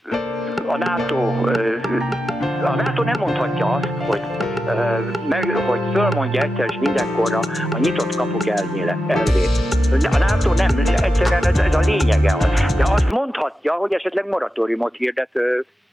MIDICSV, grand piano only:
0, 0, Header, 1, 2, 480
1, 0, Start_track
1, 0, Key_signature, -2, "major"
1, 0, Tempo, 571429
1, 105, Time_signature, 4, 2, 24, 8
1, 11009, End_track
2, 0, Start_track
2, 0, Title_t, "Grand piano"
2, 0, Program_c, 0, 0
2, 95, Note_on_c, 0, 58, 78
2, 102, Note_on_c, 0, 69, 70
2, 110, Note_on_c, 0, 72, 69
2, 116, Note_on_c, 0, 74, 84
2, 260, Control_c, 0, 64, 127
2, 575, Note_off_c, 0, 58, 0
2, 578, Note_off_c, 0, 69, 0
2, 582, Note_off_c, 0, 72, 0
2, 585, Note_off_c, 0, 74, 0
2, 815, Note_on_c, 0, 58, 82
2, 821, Note_on_c, 0, 69, 71
2, 829, Note_on_c, 0, 72, 73
2, 836, Note_on_c, 0, 74, 87
2, 1465, Note_off_c, 0, 58, 0
2, 1468, Note_off_c, 0, 69, 0
2, 1472, Note_off_c, 0, 72, 0
2, 1476, Note_off_c, 0, 74, 0
2, 1547, Note_on_c, 0, 86, 61
2, 1551, Note_on_c, 0, 82, 50
2, 1672, Note_off_c, 0, 82, 0
2, 1678, Note_off_c, 0, 86, 0
2, 1684, Note_on_c, 0, 82, 64
2, 1689, Note_on_c, 0, 79, 53
2, 1772, Note_off_c, 0, 79, 0
2, 1780, Note_off_c, 0, 82, 0
2, 1785, Note_on_c, 0, 79, 69
2, 1917, Note_off_c, 0, 79, 0
2, 1926, Note_on_c, 0, 77, 60
2, 1931, Note_on_c, 0, 74, 51
2, 2017, Note_on_c, 0, 50, 78
2, 2024, Note_on_c, 0, 62, 72
2, 2030, Note_on_c, 0, 65, 70
2, 2036, Control_c, 0, 64, 0
2, 2038, Note_on_c, 0, 72, 86
2, 2153, Note_off_c, 0, 77, 0
2, 2156, Note_off_c, 0, 74, 0
2, 2163, Control_c, 0, 64, 127
2, 2495, Note_off_c, 0, 50, 0
2, 2499, Note_off_c, 0, 62, 0
2, 2502, Note_off_c, 0, 65, 0
2, 2506, Note_off_c, 0, 72, 0
2, 2736, Note_on_c, 0, 50, 77
2, 2743, Note_on_c, 0, 62, 70
2, 2749, Note_on_c, 0, 65, 72
2, 2757, Note_on_c, 0, 72, 90
2, 3214, Note_off_c, 0, 72, 0
2, 3226, Note_on_c, 0, 72, 60
2, 3231, Note_on_c, 0, 69, 49
2, 3358, Note_off_c, 0, 72, 0
2, 3360, Note_off_c, 0, 69, 0
2, 3364, Note_on_c, 0, 77, 67
2, 3369, Note_on_c, 0, 74, 56
2, 3386, Note_off_c, 0, 50, 0
2, 3389, Note_off_c, 0, 62, 0
2, 3393, Note_off_c, 0, 65, 0
2, 3452, Note_off_c, 0, 74, 0
2, 3460, Note_off_c, 0, 77, 0
2, 3464, Note_on_c, 0, 74, 68
2, 3597, Note_off_c, 0, 74, 0
2, 3606, Note_on_c, 0, 72, 58
2, 3611, Note_on_c, 0, 69, 47
2, 3695, Note_on_c, 0, 55, 85
2, 3697, Note_off_c, 0, 69, 0
2, 3703, Note_on_c, 0, 65, 75
2, 3710, Note_on_c, 0, 69, 73
2, 3716, Control_c, 0, 64, 0
2, 3716, Note_on_c, 0, 70, 91
2, 3833, Note_off_c, 0, 72, 0
2, 3885, Control_c, 0, 64, 127
2, 4476, Note_off_c, 0, 55, 0
2, 4480, Note_off_c, 0, 65, 0
2, 4483, Note_off_c, 0, 69, 0
2, 4487, Note_off_c, 0, 70, 0
2, 4655, Note_on_c, 0, 55, 79
2, 4662, Note_on_c, 0, 65, 76
2, 4669, Note_on_c, 0, 69, 75
2, 4676, Note_on_c, 0, 72, 85
2, 5305, Note_off_c, 0, 55, 0
2, 5309, Note_off_c, 0, 65, 0
2, 5313, Note_off_c, 0, 69, 0
2, 5316, Note_off_c, 0, 72, 0
2, 5755, Note_on_c, 0, 55, 79
2, 5761, Note_on_c, 0, 65, 71
2, 5768, Note_on_c, 0, 69, 75
2, 5776, Note_on_c, 0, 72, 86
2, 5826, Note_off_c, 0, 55, 0
2, 5829, Note_off_c, 0, 65, 0
2, 5833, Note_off_c, 0, 69, 0
2, 5836, Note_off_c, 0, 72, 0
2, 5854, Note_on_c, 0, 53, 79
2, 5861, Note_on_c, 0, 63, 73
2, 5869, Note_on_c, 0, 67, 74
2, 5875, Note_on_c, 0, 69, 84
2, 5876, Control_c, 0, 64, 0
2, 6015, Control_c, 0, 64, 127
2, 6334, Note_off_c, 0, 53, 0
2, 6338, Note_off_c, 0, 63, 0
2, 6341, Note_off_c, 0, 67, 0
2, 6345, Note_off_c, 0, 69, 0
2, 6575, Note_on_c, 0, 53, 78
2, 6582, Note_on_c, 0, 63, 76
2, 6589, Note_on_c, 0, 67, 75
2, 6596, Note_on_c, 0, 72, 90
2, 7225, Note_off_c, 0, 53, 0
2, 7229, Note_off_c, 0, 63, 0
2, 7232, Note_off_c, 0, 67, 0
2, 7236, Note_off_c, 0, 72, 0
2, 7673, Note_on_c, 0, 53, 80
2, 7680, Note_on_c, 0, 63, 71
2, 7686, Note_on_c, 0, 67, 74
2, 7694, Note_on_c, 0, 69, 88
2, 7745, Note_off_c, 0, 53, 0
2, 7748, Note_off_c, 0, 63, 0
2, 7752, Note_off_c, 0, 67, 0
2, 7755, Note_off_c, 0, 69, 0
2, 7774, Note_on_c, 0, 58, 85
2, 7781, Note_on_c, 0, 69, 75
2, 7788, Note_on_c, 0, 72, 77
2, 7794, Note_on_c, 0, 74, 90
2, 7795, Control_c, 0, 64, 0
2, 7950, Control_c, 0, 64, 127
2, 8254, Note_off_c, 0, 58, 0
2, 8257, Note_off_c, 0, 69, 0
2, 8261, Note_off_c, 0, 72, 0
2, 8264, Note_off_c, 0, 74, 0
2, 8494, Note_on_c, 0, 58, 85
2, 8502, Note_on_c, 0, 69, 79
2, 8509, Note_on_c, 0, 72, 77
2, 8515, Note_on_c, 0, 74, 94
2, 8908, Note_off_c, 0, 58, 0
2, 8912, Note_off_c, 0, 69, 0
2, 8915, Note_off_c, 0, 72, 0
2, 8918, Note_off_c, 0, 74, 0
2, 9115, Note_on_c, 0, 58, 86
2, 9122, Note_on_c, 0, 69, 79
2, 9128, Note_on_c, 0, 72, 78
2, 9136, Note_on_c, 0, 77, 97
2, 9500, Note_off_c, 0, 58, 0
2, 9504, Note_off_c, 0, 69, 0
2, 9507, Note_off_c, 0, 72, 0
2, 9511, Note_off_c, 0, 77, 0
2, 9696, Note_on_c, 0, 50, 86
2, 9703, Note_on_c, 0, 62, 77
2, 9710, Note_on_c, 0, 65, 78
2, 9715, Control_c, 0, 64, 0
2, 9717, Note_on_c, 0, 72, 94
2, 9853, Control_c, 0, 64, 127
2, 10175, Note_off_c, 0, 50, 0
2, 10179, Note_off_c, 0, 62, 0
2, 10182, Note_off_c, 0, 65, 0
2, 10185, Note_off_c, 0, 72, 0
2, 10416, Note_on_c, 0, 50, 87
2, 10423, Note_on_c, 0, 62, 80
2, 10430, Note_on_c, 0, 63, 63
2, 10437, Note_on_c, 0, 72, 96
2, 10485, Note_on_c, 0, 65, 78
2, 10491, Note_off_c, 0, 63, 0
2, 10829, Note_off_c, 0, 50, 0
2, 10832, Note_off_c, 0, 62, 0
2, 10839, Note_off_c, 0, 72, 0
2, 10863, Note_off_c, 0, 65, 0
2, 11009, End_track
0, 0, End_of_file